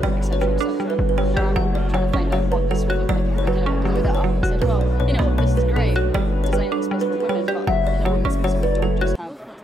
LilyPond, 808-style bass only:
\new Staff \with { instrumentName = "808-style bass" } { \clef bass \time 4/4 \key fis \phrygian \tempo 4 = 157 g,,4. r4 g,,4 g,,8 | fis,,4. fis,,2~ fis,,8 | fis,,2~ fis,,8 fis,,4 e,,8 | b,,4. b,,2~ b,,8 |
g,,4~ g,,16 r2 r8. | fis,,4. fis,,2~ fis,,8 | }